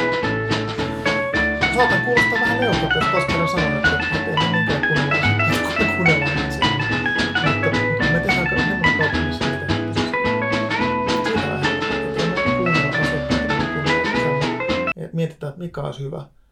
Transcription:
Already playing: B1 B4
0.11 snare
0.22 A1 C#3 E3 A3 C#4 A4, brush sweep, kick, snare
0.49 C#3 E3 A3 C#4 A4, kick, snare, hi-hat pedal
0.67 snare
0.77 E1 C#3 E3 A3 C#4 A4, brush sweep, kick, snare
1.05 C#3 E3 A3 C#4 A4 C#5, kick, snare, hi-hat pedal
1.33 D2 D3 F#3 A3 E4 F#4 D5, brush sweep, kick, snare
1.61 C#2 D3 F#3 A3 E4 F#4 F#5, kick, snare, hi-hat pedal
1.78 A5, snare
1.89 B1 D3 F#3 A3 E4 F#4, brush sweep, kick, snare
2.16 A#1 D3 F#3 A3 E4 F#4 B5, kick, snare, hi-hat pedal
2.34 A5, muted upright bass stroke, snare
2.45 A1 E3 G3 C#4 E4 A4, brush sweep, kick, snare
2.62 G5
2.72 B1 E3 G3 C#4 E4 A4, kick, snare, hi-hat pedal
2.91 F#5
3.01 C#2 E3 G3 C#4 E4 A4 E5, brush sweep, kick, snare
3.17 C#5
3.28 E2 E3 G3 C#4 E4 A4 C#5, kick, snare, hi-hat pedal
3.56 D2 D3 F#3 A3 C#4 F#4 D5, brush sweep, kick, snare
3.84 E2 D3 F#3 A3 C#4 F#4 F#5, kick, snare, hi-hat pedal
4.00 A5, snare
4.10 F#2 D3 F#3 A3 C#4 F#4, brush sweep, kick, snare
4.37 A2 D3 F#3 A3 C#4 F#4 B5, kick, snare, hi-hat pedal
4.54 A5
4.67 E2 E3 B3 D4 G#4, brush sweep, kick, snare
4.83 G#5
4.94 F#2 E3 B3 D4 G#4, kick, snare, hi-hat pedal
5.11 E5, snare
5.22 G#2 E3 B3 D4 G#4 F#5, brush sweep, kick, snare
5.39 E5
5.49 E2 E3 B3 D4 G#4 D5, kick, snare, hi-hat pedal
5.69 snare
5.76 F#2 C#3 E3 A3 C#4 F#4 E5, brush sweep, kick, snare
6.06 E2 C#3 E3 A3 C#4 F#4 F#5, kick, snare, hi-hat pedal
6.22 A5, snare
6.34 C#2 C#3 E3 A3 C#4 F#4, brush sweep, kick, snare
6.61 A1 C#3 E3 A3 C#4 F#4 B5, kick, snare, hi-hat pedal
6.80 A5, snare
6.89 E1 E3 B3 D4 G#4, brush sweep, kick, snare
7.06 G#5, muted upright bass stroke
7.15 F#1 E3 B3 D4 G#4, kick, snare, hi-hat pedal
7.35 F#5, snare
7.44 G#1 E3 B3 D4 G#4 D5 E5, brush sweep, kick, snare
7.63 C#5
7.71 A1 E3 B3 D4 G#4 B4, kick, snare, hi-hat pedal
7.99 B1 B2 F#3 A3 D4 F#4 D5, brush sweep, kick, snare
8.28 C#2 B2 F#3 A3 D4 F#4 F#5, kick, snare, hi-hat pedal
8.46 A5
8.55 D2 B2 F#3 A3 D4 F#4, brush sweep, kick, snare
8.84 F#2 B2 F#3 A3 D4 F#4 B5, kick, snare, hi-hat pedal
9.01 A5, snare
9.10 E2 E3 B3 E4 G#5, brush sweep, kick, snare
9.14 G#4
9.40 F#2 E3 B3 E4 G#4, kick, snare, hi-hat pedal
9.68 G#2 E3 B3 E4 G#4, brush sweep, kick, snare
9.95 E2 E3 B3 E4 G#4, kick, snare, hi-hat pedal
10.14 B4
10.24 A1 A3 B3 E4 A4, brush sweep, kick, snare
10.42 C#5
10.50 A3 B3 E4 A4, kick, snare, hi-hat pedal
10.69 B4, snare
10.78 E1 A3 B3 E4 A4, brush sweep, kick, snare
11.06 A3 B3 E4 A4, kick, snare, hi-hat pedal
11.25 G#4, snare
11.34 F#1 C#3 F#3 A3 C#4 F#4 G#4, brush sweep, kick, snare
11.61 C#3 F#3 A3 C#4 G#4 A4, kick, snare, hi-hat pedal
11.80 A4, snare
11.88 C#2 C#3 F#3 A3 C#4 G#4, brush sweep, kick, snare
12.16 C#3 F#3 A3 C#4 G#4, kick, snare, hi-hat pedal
12.35 C#5, snare
12.44 B1 B2 F#3 B3 D4 F#4 C#5, brush sweep, kick, snare
12.66 E5
12.72 B1 B2 F#3 B3 D4 F#4 C#5, kick, snare, hi-hat pedal
12.91 D5, snare
13.00 C#2 B2 F#3 B3 D4 F#4 C#5, brush sweep, kick, snare
13.29 D2 B2 F#3 B3 D4 F#4 C#5, kick, snare, hi-hat pedal
13.48 A4, snare
13.57 E2 E3 B3 E4 G#4, brush sweep, kick, snare
13.84 E3 B3 E4 G#4, kick, snare, hi-hat pedal
13.90 B4
14.04 B4, snare
14.12 B1 E3 B3 E4 G#4, brush sweep, kick, snare
14.41 E3 B3 E4 G#4, kick, snare, hi-hat pedal
14.50 A4
14.60 C5
14.68 F2 F3 G3 C4 F4 C5, brush sweep, kick, snare
14.87 E5

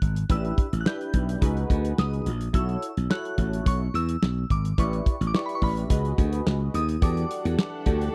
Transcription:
Already playing: F#6
0.02 G#1, kick, closed hi-hat
0.16 closed hi-hat
0.29 A1 D4 E4 G4 B4 E6, kick, closed hi-hat
0.45 closed hi-hat
0.58 kick, closed hi-hat
0.73 A1, closed hi-hat
0.81 F#6
0.85 D4 E4 G4 B4 G6, snare, clap
1.01 closed hi-hat
1.14 B1, kick, closed hi-hat
1.29 closed hi-hat
1.41 C#2 D#4 F#4 G#4 B4, kick, closed hi-hat
1.57 closed hi-hat
1.70 D2, kick, closed hi-hat
1.85 closed hi-hat
1.98 C#2 D#6, snare, clap
2.13 closed hi-hat
2.26 A#1, closed hi-hat
2.41 closed hi-hat
2.53 B1 E4 F#4 A4 C#5 E6, kick, closed hi-hat
2.69 closed hi-hat
2.82 closed hi-hat
2.97 B1, closed hi-hat
3.10 E4 F#4 A4 C#5 F#6, snare, clap
3.25 closed hi-hat
3.38 A1, kick, closed hi-hat
3.53 closed hi-hat
3.66 B1 C#6, kick, closed hi-hat
3.94 E2 E6, closed hi-hat
4.09 closed hi-hat
4.22 B1, snare, clap
4.50 G#1 D6, kick, closed hi-hat
4.65 closed hi-hat
4.78 A1 E4 G4 B4 D5 C#6, kick, closed hi-hat
4.93 closed hi-hat
5.06 kick, closed hi-hat
5.21 A1, closed hi-hat
5.27 D6
5.34 E4 G4 B4 D5 C#6, snare, clap
5.46 B5, closed hi-hat
5.55 C#6
5.62 A1 B5, kick, open hi-hat
5.77 closed hi-hat
5.90 C#2 F#4 G#4 B4 D#5, kick, closed hi-hat
6.05 closed hi-hat
6.18 D2, kick, closed hi-hat
6.33 closed hi-hat
6.46 C#2, snare, clap
6.74 D#2 D#6, closed hi-hat
6.89 closed hi-hat
7.02 E2 E3 G3 D4 F#4 G4 A4 D5 F#5 D6, kick, closed hi-hat
7.17 closed hi-hat
7.31 closed hi-hat
7.45 E2, closed hi-hat
7.59 snare, clap
7.86 D2 F#4 G4 A4 D5, kick, closed hi-hat
8.01 closed hi-hat

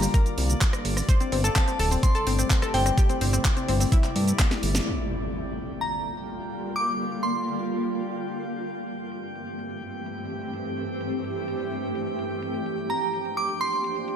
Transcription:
Already playing: D3 G3 A#3 F4 D5 A#5 D6
0.02 G3, open hi-hat, shaker
0.14 A#4, kick, closed hi-hat, shaker
0.26 closed hi-hat, shaker
0.38 C2, open hi-hat
0.50 closed hi-hat, shaker
0.61 kick, clap, closed hi-hat, shaker
0.73 cross-stick, closed hi-hat, shaker
0.85 G1, open hi-hat
0.97 cross-stick, open hi-hat, shaker
1.09 C3 G3 A3 E4 C5, kick, closed hi-hat, shaker
1.20 C4, closed hi-hat, shaker
1.32 G1 C4, open hi-hat
1.44 A4, closed hi-hat, shaker
1.56 C4 A5, kick, clap, closed hi-hat, shaker
1.68 C4, closed hi-hat, shaker
1.79 D1 A4, open hi-hat
1.91 C4, open hi-hat, shaker
2.03 C4 C6, kick, closed hi-hat, shaker
2.15 A4, closed hi-hat, shaker
2.27 G1 C4, open hi-hat
2.39 C4, closed hi-hat, shaker
2.50 C4, kick, clap, closed hi-hat, shaker
2.62 A4, cross-stick, closed hi-hat, shaker
2.74 G1 C4 G5, open hi-hat
2.86 C4, cross-stick, closed hi-hat, shaker
2.98 G4, kick, closed hi-hat, shaker
3.09 C4, closed hi-hat, shaker
3.21 G1 C4, open hi-hat
3.33 C4, closed hi-hat, shaker
3.45 kick, clap, closed hi-hat, shaker
3.57 C4, closed hi-hat, shaker
3.68 G1 C4, open hi-hat
3.80 C4, open hi-hat, shaker
3.92 E4, kick, closed hi-hat, shaker
4.04 clap, closed hi-hat, shaker
4.16 G2, open hi-hat
4.28 closed hi-hat, shaker
4.39 kick, snare, clap, closed hi-hat, shaker
4.51 snare, closed hi-hat, shaker
4.63 G1, open hi-hat
4.75 snare, open hi-hat, shaker
4.87 D3 G3 A#3 F4 G5 G6, closed hi-hat, impact
5.34 closed hi-hat
5.57 closed hi-hat
5.81 A#5
6.28 closed hi-hat
6.52 closed hi-hat
6.64 closed hi-hat
6.76 D6
6.99 closed hi-hat
7.23 C6
7.70 closed hi-hat
7.82 closed hi-hat
7.94 closed hi-hat
8.05 closed hi-hat
8.17 closed hi-hat
8.29 closed hi-hat
8.41 closed hi-hat
8.53 closed hi-hat
8.65 G2 E3 A3 C4 G4, closed hi-hat
8.76 closed hi-hat
8.88 closed hi-hat
9.00 closed hi-hat
9.12 closed hi-hat
9.24 closed hi-hat
9.35 closed hi-hat
9.47 closed hi-hat
9.59 closed hi-hat
9.71 closed hi-hat
9.83 closed hi-hat
9.95 closed hi-hat
10.06 closed hi-hat
10.18 closed hi-hat
10.30 closed hi-hat
10.42 closed hi-hat
10.54 closed hi-hat
10.65 closed hi-hat
10.77 closed hi-hat
10.89 closed hi-hat
11.01 closed hi-hat
11.13 closed hi-hat
11.24 closed hi-hat
11.36 closed hi-hat
11.48 closed hi-hat
11.60 closed hi-hat
11.72 closed hi-hat
11.83 closed hi-hat
11.95 closed hi-hat
12.07 closed hi-hat
12.19 closed hi-hat
12.31 closed hi-hat
12.42 F3 A#3 D4, closed hi-hat
12.54 closed hi-hat
12.66 closed hi-hat
12.78 closed hi-hat
12.90 A#5, closed hi-hat
13.02 closed hi-hat
13.13 closed hi-hat
13.25 closed hi-hat
13.37 D6, closed hi-hat
13.49 closed hi-hat
13.61 C6, closed hi-hat
13.72 closed hi-hat
13.84 closed hi-hat
13.96 closed hi-hat
14.08 closed hi-hat

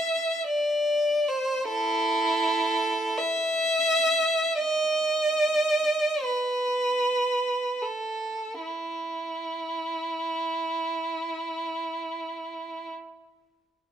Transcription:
Already playing: E5
0.48 D5
1.28 C5
1.69 E4 A4
3.17 E5
4.60 D#5
6.23 B4
7.82 A4
8.62 E4

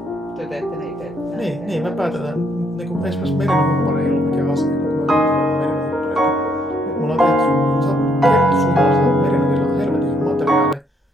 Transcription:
Already playing: A#1 A#3 D4 G4 A#4
0.06 F4
0.61 G4
1.17 D4
1.74 A#3
2.36 F3
2.95 F#2
3.23 C#3
3.48 D#3 C#5 F#5 A#5 C#6
3.79 A#3
4.05 C#4
4.31 F#4
4.57 D#4
4.84 A#4
5.09 D#4 D#5 G#5 C6 D#6
5.38 A#4
5.65 D#4
5.92 A#4
6.16 D#4 C#5 F#5 A#5 C#6
6.45 A#4
6.70 F#4
6.96 A#3
7.19 D#3 C5 F5 G#5 C6
7.47 C#3
7.73 D#3
7.98 C#3
8.22 F#2 B4 F5 G#5 B5
8.51 C#3
8.76 D#3 G#4 C#5 F5 G#5
9.05 B3
9.33 C#4
9.60 G#4
9.90 D#4
10.21 G#4
10.47 D#4 C#5 F#5 A#5 C#6

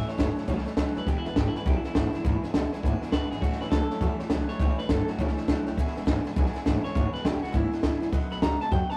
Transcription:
Already playing: A2 E3
0.07 G3 C#4 E4 C#5 E5 A5, snare
0.18 G1 A2 E3 F#3 G3 C#4 E4 C#5 E5 A5, kick, snare, hi-hat pedal
0.36 G3 C#4 E4 C#5 E5 A5, muted upright bass stroke, snare
0.48 C#2 A2 E3 G3 C#4 E4 C#5 E5 A5, kick, snare
0.58 snare
0.66 G3 C#4 E4 C#5 E5 A5, muted upright bass stroke, snare
0.77 C#2 A2 E3 F#3 G3 C#4 E4 C#5 E5 F#5, kick, snare, hi-hat pedal
0.95 D#2 G3 C#4 E4 B4 C#5 E5 A5, snare
1.06 E1 E2 B2 E3 G#3 D4 E4 G4 B4 E5 G#5, kick, snare
1.18 E4
1.25 E1 E3 G#3 D4 E4 B4 E5 G#5, snare
1.36 G#1 E2 C#3 E3 G#3 D4 E4 G4 B4 E5 G#5, kick, snare, hi-hat pedal
1.48 E4
1.55 E3 G#3 D4 E4 B4 E5 G#5, muted upright bass stroke, snare
1.65 B1 E2 B2 E3 G#3 D4 E4 G4 B4 E5 G#5, kick, snare
1.77 E4
1.84 E3 G#3 D4 E4 B4 E5 G#5, muted upright bass stroke, snare
1.95 G#1 E2 C#3 E3 G#3 D4 E4 B4 E5 G#5, kick, snare, hi-hat pedal
2.13 E3 G#3 D4 E4 B4 E5 G#5, muted upright bass stroke, snare
2.24 G#1 E2 B2 E3 G#3 D4 E4 B4 E5 B5, kick, snare
2.43 E3 G#3 D4 E4 B4 E5 G#5, muted upright bass stroke, snare
2.53 D2 E2 C#3 E3 G#3 D4 B4 E5 G#5, kick, snare, hi-hat pedal
2.58 E4
2.72 G#3 D4 E4 B4 E5 G#5, snare
2.77 E3
2.83 G#1 E2 B2 E3 G#3 D4 B4 E5 G#5, kick, snare
2.87 E4
3.01 E4 B4 E5 G#5, muted upright bass stroke, snare
3.05 E3 G#3 D4
3.12 G#1 E2 C#3 E3 G#3 D4 B4 E5 F#5, kick, snare, hi-hat pedal
3.16 E4
3.31 G#1 E3 G#3 D4 E4 G#4 B4 E5 F#5, snare
3.41 A1 A2 E3 G3 C#4 F#4 C#5 E5 A5, kick, snare
3.45 E4
3.52 snare
3.60 A1 C#4 E4 B4 C#5 E5 A5, snare
3.65 G3
3.71 C#2 A2 E3 F#3 G3 C#4 E4 A4 C#5 E5 A5, kick, snare, hi-hat pedal
3.90 G3 C#4 E4 C#5 E5 A5, snare
4.01 E2 A2 E3 G3 C#4 E4 C#5 E5 A5, kick, snare
4.19 G3 C#4 E4 C#5 E5 A5, muted upright bass stroke, snare
4.30 C#2 A2 E3 F#3 G3 C#4 C#5 E5 A5, kick, snare, hi-hat pedal
4.34 E4
4.48 G3 C#4 E4 C#5 E5 A5, muted upright bass stroke, snare
4.59 C#2 A2 E3 G3 C#4 E4 C#5 E5 G5, kick, snare
4.78 G3 C#4 E4 B4 C#5 E5 A5, snare
4.89 G1 A2 E3 F#3 G3 C#4 E4 A4 C#5 E5 A5, kick, snare, hi-hat pedal
5.07 G3 C#4 E4 F#4 C#5 E5 A5, muted upright bass stroke, snare
5.18 C#2 A2 E3 G3 C#4 E4 C#5 E5 A5, kick, snare
5.28 snare
5.37 G3 C#4 E4 C#5 E5 A5, snare
5.48 C#2 A2 E3 F#3 G3 C#4 E4 C#5 E5 F#5, kick, snare, hi-hat pedal
5.66 D2 G3 C#4 E4 C#5 E5 G5, snare
5.77 E1 E2 B2 E3 G#3 D4 E4 B4 E5 G#5, kick, snare
5.87 snare
5.96 E1 E3 G#3 D4 E4 B4 E5 G#5, snare
6.05 G#1 E2 C#3 E3 G#3 D4 E4 B4 E5 G#5, kick, snare, hi-hat pedal
6.24 E3 G#3 D4 E4 B4 E5 G#5, muted upright bass stroke, snare
6.36 B1 E2 B2 E3 G#3 D4 E4 B4 E5 G#5, kick, snare
6.46 snare
6.53 E3 G#3 D4 E4 B4 E5 G#5, muted upright bass stroke, snare
6.65 G#1 E2 C#3 E3 G#3 D4 E4 B4 E5 G#5, kick, snare, hi-hat pedal
6.83 E3 G#3 D4 E4 B4 C#5 E5 G#5, muted upright bass stroke, snare
6.95 G#1 E2 B2 E3 G#3 D4 E4 B4 E5 G#5, kick, snare
7.12 G#3 D4 E4 B4 E5 G#5, muted upright bass stroke, snare
7.16 E3
7.23 D2 E2 C#3 E3 G#3 D4 G4 B4 E5 G#5, kick, snare, hi-hat pedal
7.28 E4
7.42 G#3 D4 E4 F#4 B4 E5 G#5, snare
7.46 E3
7.51 G#1 E2 B2 E3 G#3 D4 E4 B4 E5 F#5, kick, snare
7.70 G#3 D4 E4 B4 E5 G#5, muted upright bass stroke, snare
7.75 E3
7.82 G#1 E2 C#3 E3 G#3 D4 E4 B4 E5 G#5, kick, snare, hi-hat pedal
8.01 A#1 E3 G#3 D4 E4 B4 E5 G#5, snare
8.12 B1 B2 D#3 F#3 A3 B3 F#4 B4 D#5 F#5, kick, snare
8.30 B1 A3 B3 F#4 B4 D#5 F#5 B5, snare
8.41 D#2 B2 D#3 G#3 A3 B3 F#4 B4 D#5 F#5 A#5, kick, snare, hi-hat pedal
8.60 A3 B3 F#4 B4 D#5 G#5 A5, muted upright bass stroke, snare
8.71 F#2 B2 D#3 F#3 A3 B3 F#4 B4 D#5 F#5 G5, kick, snare
8.89 B3 F#4 B4 D#5 F#5 A5, muted upright bass stroke, snare
8.94 A3

